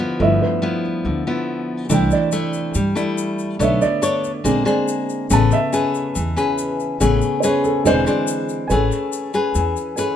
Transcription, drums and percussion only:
1.90 shaker
2.11 shaker
2.32 shaker
2.53 shaker
2.74 shaker
2.96 shaker
3.18 shaker
3.39 shaker
3.61 shaker
3.82 shaker
4.03 shaker
4.24 shaker
4.45 shaker
4.67 shaker
4.88 shaker
5.10 shaker
5.30 shaker
5.52 shaker
5.73 shaker
5.95 shaker
6.15 shaker
6.37 shaker
6.58 shaker
6.80 shaker
7.01 shaker
7.22 shaker
7.43 shaker
7.64 shaker
7.86 shaker
8.07 shaker
8.27 shaker
8.49 shaker
8.70 shaker
8.92 shaker
9.13 shaker
9.34 shaker
9.55 shaker
9.76 shaker
9.97 shaker

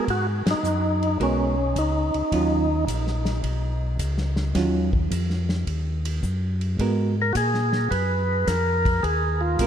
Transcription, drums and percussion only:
0.08 kick, ride
0.47 snare, ride
0.64 hi-hat pedal
1.03 ride
1.20 kick, ride
1.76 kick, hi-hat pedal, ride
2.14 ride
2.32 kick, ride
2.88 kick, hi-hat pedal, ride
3.07 snare
3.25 snare, ride
3.43 kick, ride
3.99 kick, hi-hat pedal, ride
4.18 snare
4.36 snare
4.55 kick, snare, ride
4.93 kick
5.11 kick, hi-hat pedal, ride
5.30 snare
5.49 snare
5.67 kick, ride
6.05 ride
6.23 kick, hi-hat pedal
6.61 ride
6.79 kick, ride
7.35 kick, hi-hat pedal, ride
7.54 snare
7.72 snare
7.91 kick, ride
8.47 kick, snare, hi-hat pedal, ride
8.85 kick, ride
9.03 kick, ride
9.59 kick, hi-hat pedal, ride

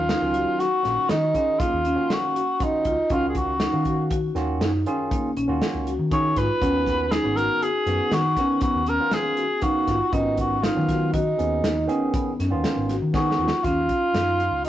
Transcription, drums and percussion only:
0.09 snare, closed hi-hat
0.34 closed hi-hat
0.60 snare, closed hi-hat
0.85 snare, closed hi-hat
1.09 snare, closed hi-hat
1.35 kick, closed hi-hat
1.60 kick, snare, closed hi-hat
1.85 closed hi-hat
2.10 snare, closed hi-hat
2.36 closed hi-hat
2.60 kick, closed hi-hat
2.85 kick, closed hi-hat
3.10 kick, closed hi-hat
3.35 kick, closed hi-hat
3.60 snare, closed hi-hat
3.85 kick, closed hi-hat
4.10 kick, closed hi-hat
4.36 snare, closed hi-hat
4.61 snare, closed hi-hat
4.86 closed hi-hat
5.11 kick, closed hi-hat
5.37 closed hi-hat
5.62 snare, closed hi-hat
5.87 closed hi-hat
6.11 kick, closed hi-hat
6.36 kick, snare, closed hi-hat
6.62 kick, closed hi-hat
6.86 kick, snare, closed hi-hat
7.12 snare, closed hi-hat
7.37 snare, closed hi-hat
7.62 closed hi-hat
7.87 snare, closed hi-hat
8.12 snare, closed hi-hat
8.37 kick, snare, closed hi-hat
8.61 kick, closed hi-hat
8.86 closed hi-hat
9.11 snare, closed hi-hat
9.37 closed hi-hat
9.62 kick, closed hi-hat
9.87 kick, snare, closed hi-hat
10.12 kick, closed hi-hat
10.37 kick, closed hi-hat
10.63 snare, closed hi-hat
10.89 kick, snare, closed hi-hat
11.14 kick, closed hi-hat
11.39 closed hi-hat
11.64 snare, closed hi-hat
11.89 closed hi-hat
12.14 kick, closed hi-hat
12.40 snare, closed hi-hat
12.64 snare, closed hi-hat
12.89 snare, closed hi-hat
13.14 kick, snare
13.31 snare
13.48 snare
13.64 kick, closed hi-hat
13.89 kick, closed hi-hat
14.15 snare, closed hi-hat
14.40 closed hi-hat
14.65 closed hi-hat

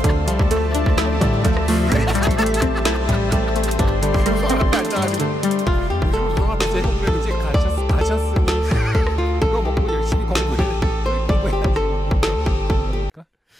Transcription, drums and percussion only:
0.04 kick, closed hi-hat
0.28 closed hi-hat
0.39 kick
0.51 closed hi-hat
0.74 closed hi-hat
0.86 kick
0.98 snare, closed hi-hat
1.21 kick, closed hi-hat
1.45 kick, closed hi-hat
1.57 cross-stick
1.68 open hi-hat
1.92 kick, closed hi-hat
2.15 closed hi-hat
2.23 kick, closed hi-hat
2.31 closed hi-hat
2.39 closed hi-hat
2.46 closed hi-hat
2.54 closed hi-hat
2.62 kick, closed hi-hat
2.85 snare, closed hi-hat
3.09 kick, closed hi-hat
3.32 kick, closed hi-hat
3.56 closed hi-hat
3.64 closed hi-hat
3.71 closed hi-hat
3.79 kick, closed hi-hat
4.03 closed hi-hat
4.14 kick
4.26 cross-stick, closed hi-hat
4.49 closed hi-hat
4.61 kick
4.73 snare, closed hi-hat
4.79 closed hi-hat
4.85 closed hi-hat
4.91 closed hi-hat
4.96 closed hi-hat
5.02 closed hi-hat
5.08 closed hi-hat
5.14 closed hi-hat
5.20 closed hi-hat
5.43 closed hi-hat, open hi-hat
5.51 closed hi-hat
5.59 closed hi-hat
5.67 kick
6.02 kick
6.37 kick
6.60 snare
6.84 kick
7.07 kick
7.54 kick
7.89 kick
8.36 kick
8.48 snare
8.71 kick
8.95 kick
9.07 cross-stick
9.42 kick
9.77 kick
10.12 kick
10.35 snare
10.59 kick
10.82 kick
11.29 kick
11.64 kick
11.76 cross-stick
12.11 kick
12.23 snare
12.46 kick
12.70 kick

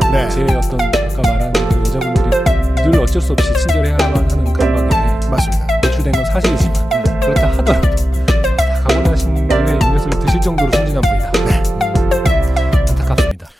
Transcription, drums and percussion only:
0.01 kick, closed hi-hat, shaker
0.18 shaker
0.32 closed hi-hat
0.48 kick, shaker
0.62 closed hi-hat, shaker
0.79 shaker
0.93 snare, closed hi-hat, shaker
1.10 shaker
1.24 kick, closed hi-hat, shaker
1.41 shaker
1.55 snare, closed hi-hat
1.71 kick, shaker
1.85 closed hi-hat, shaker
2.02 shaker
2.16 kick, closed hi-hat
2.32 shaker
2.46 kick, closed hi-hat, shaker
2.63 shaker
2.77 closed hi-hat
2.93 kick, shaker
3.07 closed hi-hat, shaker
3.24 shaker
3.38 kick, snare, closed hi-hat, shaker
3.55 shaker
3.69 closed hi-hat, shaker
3.85 shaker
3.99 snare, closed hi-hat
4.15 kick, high timbale, shaker
4.30 closed hi-hat, shaker
4.46 shaker
4.61 closed hi-hat, high timbale
4.77 shaker
4.91 kick, closed hi-hat, shaker
5.08 shaker
5.22 closed hi-hat
5.38 kick, shaker
5.52 closed hi-hat, shaker
5.69 shaker
5.83 snare, closed hi-hat, shaker
6.00 shaker
6.13 kick, closed hi-hat, shaker
6.30 shaker
6.44 snare, closed hi-hat
6.60 kick, shaker
6.75 closed hi-hat, shaker
6.91 shaker
7.05 kick, closed hi-hat
7.22 shaker
7.36 kick, closed hi-hat, shaker
7.53 shaker
7.67 closed hi-hat
7.83 kick, shaker
7.97 closed hi-hat, shaker
8.14 shaker
8.28 kick, snare, closed hi-hat, shaker
8.44 shaker
8.59 closed hi-hat, shaker
8.75 shaker
8.89 snare, closed hi-hat
9.05 kick, high timbale, shaker
9.20 closed hi-hat, shaker
9.36 shaker
9.50 closed hi-hat
9.67 shaker
9.81 kick, closed hi-hat, shaker
9.98 shaker
10.12 closed hi-hat
10.28 kick, shaker
10.42 closed hi-hat, shaker
10.58 shaker
10.73 snare, closed hi-hat, shaker
10.89 shaker
11.03 kick, closed hi-hat, shaker
11.20 shaker
11.34 snare, closed hi-hat
11.50 kick, shaker
11.65 closed hi-hat, shaker
11.81 shaker
11.95 kick, closed hi-hat
12.12 shaker
12.26 kick, closed hi-hat, shaker
12.43 shaker
12.57 closed hi-hat
12.73 kick, shaker
12.87 closed hi-hat, shaker
13.04 shaker
13.18 kick, snare, closed hi-hat, shaker

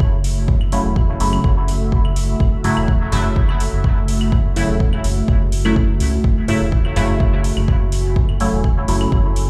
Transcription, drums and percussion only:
0.00 kick
0.24 open hi-hat
0.48 kick
0.61 claves
0.72 open hi-hat
0.96 kick
1.20 open hi-hat
1.33 claves
1.44 kick
1.68 open hi-hat
1.92 kick
2.05 claves
2.16 open hi-hat
2.40 kick
2.64 mid tom, open hi-hat
2.77 claves
2.88 kick
3.12 mid tom, open hi-hat
3.36 kick
3.49 claves
3.60 open hi-hat
3.84 kick
4.08 open hi-hat
4.21 claves
4.32 kick
4.56 open hi-hat
4.80 kick
4.93 claves
5.04 open hi-hat
5.28 kick
5.52 open hi-hat
5.65 claves
5.76 kick
6.00 open hi-hat
6.24 kick
6.48 mid tom, open hi-hat
6.72 kick
6.85 claves
6.96 mid tom, open hi-hat
7.20 kick
7.44 open hi-hat
7.57 claves
7.68 kick
7.92 open hi-hat
8.16 kick
8.29 claves
8.40 open hi-hat
8.64 kick
8.88 open hi-hat
9.01 claves
9.12 kick
9.36 open hi-hat

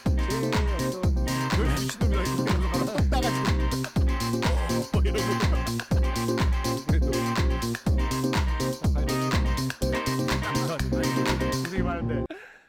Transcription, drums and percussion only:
0.06 kick, closed hi-hat, tambourine
0.19 closed hi-hat, tambourine
0.30 open hi-hat, tambourine
0.43 closed hi-hat, tambourine
0.54 kick, clap, closed hi-hat, tambourine
0.68 closed hi-hat, tambourine
0.79 open hi-hat, tambourine
0.92 closed hi-hat, tambourine
1.03 kick, closed hi-hat, tambourine
1.17 tambourine
1.28 open hi-hat, tambourine
1.41 closed hi-hat, tambourine
1.52 kick, clap, closed hi-hat, tambourine
1.65 closed hi-hat, tambourine
1.77 open hi-hat, tambourine
1.89 finger snap, closed hi-hat, tambourine
2.01 kick, closed hi-hat, tambourine
2.14 closed hi-hat, tambourine
2.25 open hi-hat, tambourine
2.38 closed hi-hat, tambourine
2.49 kick, clap, closed hi-hat, tambourine
2.62 closed hi-hat, tambourine
2.74 open hi-hat, tambourine
2.87 closed hi-hat, tambourine
2.98 finger snap, kick, closed hi-hat, tambourine
3.12 tambourine
3.23 open hi-hat, tambourine
3.35 closed hi-hat, tambourine
3.47 kick, clap, closed hi-hat, tambourine
3.60 closed hi-hat, tambourine
3.71 open hi-hat, tambourine
3.84 finger snap, closed hi-hat, tambourine
3.96 kick, closed hi-hat, tambourine
4.09 closed hi-hat, tambourine
4.20 open hi-hat, tambourine
4.33 closed hi-hat, tambourine
4.44 kick, clap, closed hi-hat, tambourine
4.58 closed hi-hat, tambourine
4.69 open hi-hat, tambourine
4.82 closed hi-hat, tambourine
4.94 kick, closed hi-hat, tambourine
5.07 tambourine
5.18 open hi-hat, tambourine
5.31 closed hi-hat, tambourine
5.42 kick, clap, closed hi-hat, tambourine
5.55 closed hi-hat, tambourine
5.67 open hi-hat, tambourine
5.80 finger snap, closed hi-hat, tambourine
5.91 kick, closed hi-hat, tambourine
6.04 closed hi-hat, tambourine
6.16 open hi-hat, tambourine
6.28 closed hi-hat, tambourine
6.39 kick, clap, closed hi-hat, tambourine
6.53 closed hi-hat, tambourine
6.64 open hi-hat, tambourine
6.77 closed hi-hat, tambourine
6.89 kick, closed hi-hat, tambourine
7.02 tambourine
7.13 open hi-hat, tambourine
7.26 closed hi-hat, tambourine
7.37 kick, clap, closed hi-hat, tambourine
7.50 closed hi-hat, tambourine
7.62 open hi-hat, tambourine
7.75 finger snap, closed hi-hat, tambourine
7.86 kick, closed hi-hat, tambourine
7.99 closed hi-hat, tambourine
8.11 open hi-hat, tambourine
8.24 closed hi-hat, tambourine
8.35 kick, clap, closed hi-hat, tambourine
8.48 closed hi-hat, tambourine
8.60 open hi-hat, tambourine
8.73 closed hi-hat, tambourine
8.84 kick, closed hi-hat, tambourine
8.98 tambourine
9.09 open hi-hat, tambourine
9.22 closed hi-hat, tambourine
9.33 kick, clap, closed hi-hat, tambourine
9.46 closed hi-hat, tambourine
9.57 open hi-hat, tambourine
9.70 finger snap, closed hi-hat, tambourine
9.82 closed hi-hat, tambourine
9.94 clap, closed hi-hat, tambourine
10.06 open hi-hat, tambourine
10.19 closed hi-hat, tambourine
10.30 clap, closed hi-hat, tambourine
10.43 closed hi-hat, tambourine
10.55 open hi-hat, tambourine
10.68 closed hi-hat, tambourine
10.79 finger snap, closed hi-hat, tambourine
10.93 tambourine
11.03 open hi-hat, tambourine
11.16 closed hi-hat, tambourine
11.27 clap, closed hi-hat, tambourine
11.41 closed hi-hat, tambourine
11.52 open hi-hat, tambourine
11.65 finger snap, closed hi-hat, tambourine

